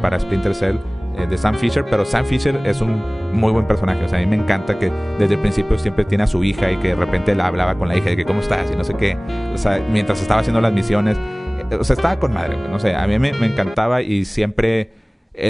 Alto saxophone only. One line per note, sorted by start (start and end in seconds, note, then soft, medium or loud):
0.00 0.19 C#4 medium
0.18 0.85 F4 loud
1.53 1.68 G4 medium
1.86 2.56 G#4 loud
2.54 2.87 F4 medium
2.88 3.51 F4 medium
3.89 4.24 F4 medium
4.22 4.58 D#4 medium
4.56 4.91 F4 medium
4.90 6.24 G4 loud
6.58 6.89 F4 loud
6.92 7.55 D#4 medium
7.93 8.08 G4 medium
8.27 8.90 G#4 loud
9.29 9.64 F4 medium
9.62 10.65 D#4 medium
10.63 10.98 F4 medium
10.97 11.64 F#4 loud
11.98 12.13 G4 loud
12.32 12.95 F4 medium
13.33 13.64 A#4 loud
13.66 13.75 G#4 loud